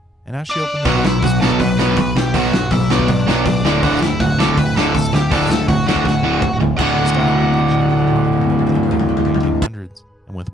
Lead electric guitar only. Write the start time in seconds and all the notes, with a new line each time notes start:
0.50 D4 D5
0.88 F#4 F#5
1.05 E4 E5
1.24 F#4 F#5
1.40 A4 A5
1.60 B4 B5
1.78 B4 B5
2.17 G4 G5
2.36 F#4 F#5
2.72 E4 E5
2.91 D4 D5
3.47 D4 D5
3.83 F#4 F#5
4.02 E4 E5
4.20 F#4 F#5
4.39 A4 A5
4.58 B4 B5
4.76 A4 A5
5.15 G4 G5
5.31 A4 A5
5.68 F#4 F#5
5.87 F#4 F#5
6.77 F#5